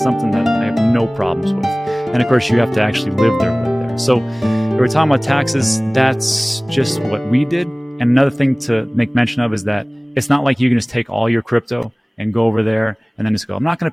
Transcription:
0.00 0.72 D3 medium
0.00 0.31 A#3 medium
0.00 0.10 D4 medium
0.00 0.75 G4 medium
0.00 0.43 G5 medium
0.11 0.54 D4 medium
0.32 0.75 A#3 medium
0.46 0.73 F5 medium
0.55 0.75 D4 medium
0.77 1.60 C#3 medium
0.77 1.59 E5 medium
1.00 1.63 A4 medium
1.21 1.63 G4 medium
1.43 1.63 G3 medium
1.63 2.48 D3 medium
1.63 2.18 G5 medium
1.87 2.48 A4 medium
2.07 2.28 F4 medium
2.20 2.48 F5 medium
2.29 2.50 D4 medium
2.49 3.38 C3 medium
2.49 3.14 A4 medium
2.72 3.40 F#4 medium
2.95 3.40 D4 medium
3.18 3.41 C4 soft
3.18 3.40 C5 medium
3.40 4.40 A#2 medium
3.40 4.39 E5 loud
3.65 4.43 G4 medium
3.89 4.42 D4 soft
4.15 4.42 A#3 soft
4.42 5.58 A2 medium
4.42 4.97 D5 medium
4.71 5.61 G4 medium
4.97 5.60 E4 soft
4.97 5.28 A#4 medium
5.28 5.60 E3 soft
5.28 5.59 C5 medium
5.59 7.03 A2 medium
5.59 6.95 C#5 medium
5.94 6.90 G4 soft
6.32 7.04 E4 soft
6.68 7.07 E3 soft
6.80 10.29 D3 medium
6.90 10.39 F#4 soft
6.96 7.00 A4 soft
7.01 10.49 D5 soft
7.05 10.53 F#5 medium

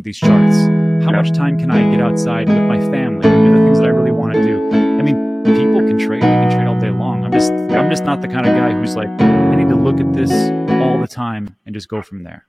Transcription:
0.22 3.23 E3 medium
0.22 1.70 G#3 medium
0.22 1.72 B3 medium
0.27 1.74 E4 medium
0.27 1.74 G#4 medium
1.72 2.45 G#3 medium
1.72 2.46 B3 soft
1.72 2.48 E4 soft
1.72 2.49 G#4 medium
2.47 3.22 G#3 soft
2.47 3.22 B3 medium
2.47 3.24 E4 medium
2.47 3.23 G#4 medium
3.22 4.34 A2 medium
3.22 4.35 E3 medium
3.22 4.35 A3 medium
3.22 4.35 C#4 medium
3.22 4.34 E4 medium
3.22 4.33 A4 medium
4.34 4.70 A3 soft
4.34 4.71 C#4 soft
4.34 4.72 E4 soft
4.34 4.71 A4 soft
4.71 5.44 A3 soft
4.71 5.45 C#4 medium
4.71 5.46 E4 medium
4.71 5.47 A4 medium
5.45 6.20 A3 medium
5.45 6.21 C#4 medium
5.45 6.21 E4 medium
5.45 6.22 A4 medium
6.21 7.33 B2 medium
6.21 7.69 F#3 medium
6.21 7.33 B3 medium
6.21 7.33 D#4 medium
6.21 7.32 F#4 medium
7.32 7.69 B3 soft
7.32 7.70 D#4 soft
7.32 7.70 F#4 soft
7.69 8.43 F#3 soft
7.69 8.43 B3 soft
7.69 8.44 D#4 medium
7.69 8.46 F#4 medium
8.43 9.19 F#3 medium
8.43 9.19 B3 medium
8.43 9.20 D#4 medium
8.43 9.20 F#4 medium
9.19 10.31 F#2 medium
9.19 10.31 C#3 medium
9.19 10.33 E3 medium
9.19 10.31 A3 medium
9.19 10.30 C#4 medium
9.19 10.29 F#4 medium
10.30 10.66 E3 soft
10.30 10.67 A3 soft
10.30 10.68 C#4 soft
10.30 10.67 F#4 soft
10.67 11.06 E3 medium
10.67 11.06 A3 soft
10.67 11.06 C#4 medium
10.67 11.06 F#4 soft

